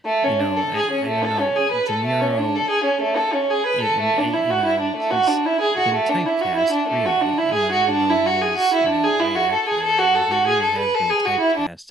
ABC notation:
X:1
M:12/8
L:1/16
Q:3/8=62
K:A
V:1 name="Violin"
A, C D A G C A, A C G B A A, C D A G C A, A C G B A | A, D E F E D A, F D E G F A, D E F E D A, F D E G F | D E F G F E D G E F A G A F A F G A B A G F E D |]